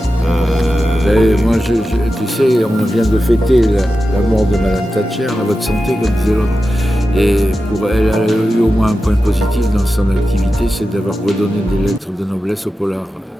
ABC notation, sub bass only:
X:1
M:4/4
L:1/8
Q:"Swing 16ths" 1/4=80
K:Bbmix
V:1 name="Sub bass" clef=bass
B,,,4 z B,,, z2 | B,,,4 F,,, z2 F,,, | B,,,4 z B,,, z B,,, | B,,,4 F,,, z2 F,,, |]